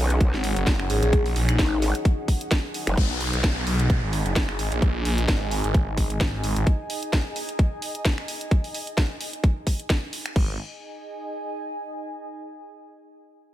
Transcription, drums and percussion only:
0.10 closed hi-hat medium
0.21 kick loud
0.21 closed hi-hat medium
0.34 snare soft
0.44 open hi-hat loud
0.56 closed hi-hat medium
0.67 kick loud
0.67 snare loud
0.67 closed hi-hat medium
0.80 finger snap medium
0.90 open hi-hat loud
1.03 closed hi-hat medium
1.13 kick loud
1.13 closed hi-hat medium
1.26 open hi-hat medium
1.36 open hi-hat loud
1.49 finger snap medium
1.49 closed hi-hat medium
1.59 kick loud
1.59 snare loud
1.59 closed hi-hat medium
1.82 snare soft
1.82 open hi-hat loud
1.95 closed hi-hat medium
2.05 kick loud
2.05 closed hi-hat medium
2.28 kick medium
2.28 open hi-hat loud
2.41 closed hi-hat medium
2.51 kick loud
2.51 snare loud
2.51 closed hi-hat medium
2.74 open hi-hat loud
2.87 finger snap medium
2.87 closed hi-hat medium
2.97 kick loud
2.97 closed hi-hat medium
3.21 open hi-hat loud
3.33 closed hi-hat medium
3.44 kick loud
3.44 snare loud
3.44 closed hi-hat medium
3.67 open hi-hat loud
3.80 closed hi-hat medium
3.90 kick loud
3.90 closed hi-hat medium
4.13 open hi-hat loud
4.26 closed hi-hat medium
4.36 kick loud
4.36 snare loud
4.36 closed hi-hat medium
4.49 finger snap medium
4.59 open hi-hat loud
4.72 closed hi-hat medium
4.82 kick loud
4.82 closed hi-hat medium
5.05 open hi-hat loud
5.18 closed hi-hat medium
5.28 kick loud
5.28 snare loud
5.28 closed hi-hat medium
5.51 open hi-hat loud
5.64 closed hi-hat medium
5.74 kick loud
5.74 closed hi-hat medium
5.97 kick medium
5.97 open hi-hat loud
6.10 closed hi-hat medium
6.21 kick loud
6.21 snare loud
6.21 closed hi-hat medium
6.44 open hi-hat loud
6.56 closed hi-hat medium
6.67 kick loud
6.67 closed hi-hat medium
6.90 open hi-hat loud
7.03 closed hi-hat medium
7.13 kick loud
7.13 snare loud
7.13 closed hi-hat soft
7.36 open hi-hat loud
7.49 closed hi-hat medium
7.59 kick loud
7.59 closed hi-hat medium
7.82 open hi-hat loud
7.95 closed hi-hat medium
8.05 kick loud
8.05 snare loud
8.05 closed hi-hat medium
8.18 finger snap medium
8.28 open hi-hat loud
8.41 closed hi-hat medium
8.51 kick loud
8.51 closed hi-hat soft
8.64 open hi-hat medium
8.74 open hi-hat loud
8.87 closed hi-hat medium
8.97 kick loud
8.97 snare loud
8.97 closed hi-hat soft
9.21 open hi-hat loud
9.33 closed hi-hat medium
9.44 kick loud
9.44 closed hi-hat medium
9.67 kick medium
9.67 open hi-hat loud
9.80 closed hi-hat medium
9.90 kick loud
9.90 snare loud
9.90 closed hi-hat medium
10.13 open hi-hat loud
10.26 finger snap medium
10.26 closed hi-hat medium
10.36 kick loud
10.36 crash medium

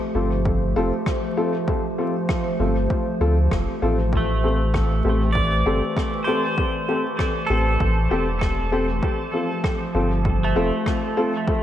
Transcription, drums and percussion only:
0.45 kick loud
1.06 kick loud
1.06 cross-stick medium
1.68 kick loud
2.29 kick loud
2.29 cross-stick medium
2.90 kick loud
3.51 kick loud
3.51 cross-stick medium
4.13 kick medium
4.74 kick loud
4.74 cross-stick medium
5.35 kick loud
5.97 kick loud
5.97 cross-stick medium
6.58 kick loud
7.19 kick loud
7.19 cross-stick medium
7.80 kick loud
8.41 kick medium
8.41 cross-stick medium
9.03 kick medium
9.64 kick loud
9.64 cross-stick medium
10.25 kick loud
10.86 kick medium
10.86 cross-stick medium
11.48 kick loud

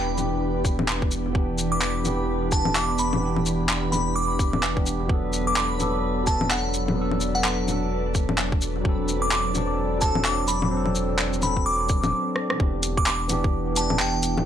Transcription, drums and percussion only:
0.18 low bongo soft
0.18 shaker medium
0.65 kick loud
0.65 shaker medium
0.79 low bongo medium
0.88 clap loud
0.88 shaker soft
1.02 kick loud
1.11 shaker medium
1.35 kick loud
1.58 shaker medium
1.82 clap loud
2.05 low bongo soft
2.05 shaker medium
2.52 kick loud
2.52 shaker medium
2.65 low bongo soft
2.75 clap loud
2.75 shaker soft
2.99 shaker medium
3.13 low bongo medium
3.37 low bongo soft
3.46 shaker medium
3.69 clap loud
3.93 low bongo soft
3.93 shaker medium
4.39 kick loud
4.39 shaker medium
4.53 low bongo soft
4.63 clap loud
4.63 shaker soft
4.77 kick loud
4.86 shaker medium
5.09 kick loud
5.33 shaker soft
5.56 clap loud
5.80 low bongo soft
5.80 shaker medium
6.27 kick medium
6.27 shaker soft
6.41 low bongo soft
6.50 clap loud
6.50 shaker soft
6.74 shaker soft
6.88 low bongo medium
7.12 low bongo soft
7.21 shaker soft
7.44 clap loud
7.68 low bongo soft
7.68 shaker medium
8.15 kick loud
8.15 shaker medium
8.29 low bongo medium
8.38 clap medium
8.38 shaker soft
8.52 kick loud
8.61 shaker medium
8.85 kick loud
9.08 shaker medium
9.31 clap medium
9.55 low bongo soft
9.55 shaker medium
10.01 kick medium
10.01 shaker medium
10.15 low bongo medium
10.25 clap loud
10.25 shaker soft
10.48 shaker medium
10.62 low bongo medium
10.86 low bongo soft
10.95 shaker medium
11.19 clap loud
11.33 shaker soft
11.42 low bongo soft
11.42 shaker medium
11.57 kick medium
11.89 kick loud
11.89 shaker medium
12.04 low bongo medium
12.04 shaker soft
12.36 cross-stick medium
12.50 cross-stick medium
12.60 kick loud
12.83 open hi-hat medium
12.83 shaker medium
12.97 kick loud
13.06 clap loud
13.30 open hi-hat medium
13.30 low bongo soft
13.30 shaker medium
13.44 kick loud
13.76 open hi-hat medium
13.76 shaker medium
13.90 low bongo medium
13.99 clap loud
13.99 shaker soft
14.23 open hi-hat medium
14.23 shaker medium
14.38 low bongo medium

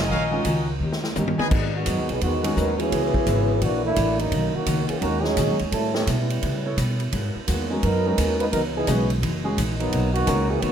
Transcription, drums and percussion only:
0.45 kick soft
0.45 hi-hat pedal medium
0.45 ride medium
0.92 snare soft
1.04 snare medium
1.15 hi-hat pedal medium
1.15 high tom medium
1.28 high tom medium
1.39 high tom medium
1.51 kick medium
1.51 crash medium
1.86 kick soft
1.86 hi-hat pedal medium
1.86 ride medium
2.09 ride soft
2.21 kick soft
2.21 ride medium
2.44 ride medium
2.57 kick soft
2.57 hi-hat pedal medium
2.80 ride soft
2.92 kick soft
2.92 ride medium
3.14 kick medium
3.27 kick soft
3.27 hi-hat pedal medium
3.27 ride medium
3.62 kick soft
3.62 ride medium
3.96 kick soft
3.96 hi-hat pedal medium
3.96 ride medium
4.19 ride medium
4.32 kick soft
4.32 ride medium
4.66 kick soft
4.66 hi-hat pedal medium
4.66 ride medium
4.89 ride medium
5.02 kick soft
5.02 ride medium
5.24 snare soft
5.37 kick soft
5.37 hi-hat pedal medium
5.37 ride medium
5.59 ride soft
5.72 kick soft
5.72 ride medium
5.95 snare medium
6.07 kick soft
6.07 hi-hat pedal medium
6.07 ride medium
6.30 ride medium
6.43 kick soft
6.43 ride medium
6.78 kick soft
6.78 hi-hat pedal medium
6.78 ride medium
7.00 ride soft
7.12 kick soft
7.12 ride medium
7.48 kick soft
7.48 hi-hat pedal medium
7.48 ride medium
7.83 kick soft
7.83 ride medium
8.18 kick soft
8.18 hi-hat pedal medium
8.18 ride medium
8.40 ride soft
8.53 kick soft
8.53 ride medium
8.87 kick soft
8.87 hi-hat pedal medium
8.87 ride medium
9.10 ride soft
9.23 kick soft
9.23 ride medium
9.58 kick soft
9.58 hi-hat pedal medium
9.58 ride medium
9.80 ride soft
9.93 kick soft
9.93 ride medium
10.15 ride medium
10.27 kick soft
10.27 hi-hat pedal medium
10.27 ride medium
10.62 kick soft
10.62 ride medium

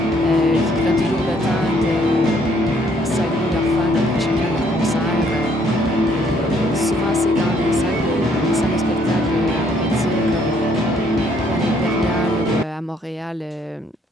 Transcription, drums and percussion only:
0.12 kick medium
0.12 open hi-hat medium
0.33 open hi-hat medium
0.55 snare loud
0.55 open hi-hat medium
0.76 kick medium
0.76 open hi-hat soft
0.97 kick medium
0.97 open hi-hat medium
1.18 kick medium
1.18 open hi-hat medium
1.39 snare loud
1.39 open hi-hat medium
1.61 snare soft
1.61 open hi-hat medium
1.81 kick medium
1.81 open hi-hat medium
2.03 open hi-hat soft
2.24 snare loud
2.24 open hi-hat medium
2.45 kick medium
2.45 open hi-hat medium
2.66 kick medium
2.66 open hi-hat medium
2.88 kick medium
2.88 open hi-hat medium
3.09 snare loud
3.09 open hi-hat medium
3.31 snare soft
3.31 open hi-hat soft
3.52 kick loud
3.52 open hi-hat medium
3.73 open hi-hat soft
3.94 snare loud
3.94 open hi-hat medium
4.16 kick medium
4.16 open hi-hat soft
4.37 kick medium
4.37 open hi-hat medium
4.58 kick medium
4.58 open hi-hat medium
4.79 snare loud
4.79 open hi-hat medium
5.01 open hi-hat medium
5.22 kick medium
5.22 open hi-hat medium
5.43 open hi-hat medium
5.65 snare loud
5.65 open hi-hat medium
5.86 kick medium
5.86 open hi-hat soft
6.07 kick medium
6.07 open hi-hat medium
6.29 kick medium
6.29 open hi-hat medium
6.50 snare loud
6.50 open hi-hat medium
6.71 open hi-hat medium
6.92 kick medium
6.92 open hi-hat medium
7.14 open hi-hat medium
7.35 snare loud
7.35 open hi-hat medium
7.57 kick medium
7.57 open hi-hat soft
7.78 kick medium
7.78 open hi-hat medium
7.99 kick medium
7.99 open hi-hat medium
8.23 snare medium
8.33 snare soft
8.44 snare medium
8.54 snare medium
8.63 kick loud
8.63 open hi-hat medium
8.84 open hi-hat medium
9.05 snare loud
9.05 open hi-hat medium
9.26 kick medium
9.26 open hi-hat soft
9.48 kick medium
9.48 open hi-hat medium
9.68 kick medium
9.68 open hi-hat medium
9.90 snare loud
9.90 open hi-hat medium
10.11 open hi-hat medium
10.32 kick medium
10.32 open hi-hat medium
10.53 open hi-hat medium
10.75 snare loud
10.75 open hi-hat medium
10.96 kick medium
10.96 open hi-hat medium
11.18 kick medium
11.18 open hi-hat medium
11.38 kick medium
11.38 open hi-hat medium
11.59 snare loud
11.59 open hi-hat medium
11.82 open hi-hat medium
12.03 kick loud
12.03 open hi-hat medium
12.25 open hi-hat medium
12.45 snare loud
12.45 open hi-hat medium

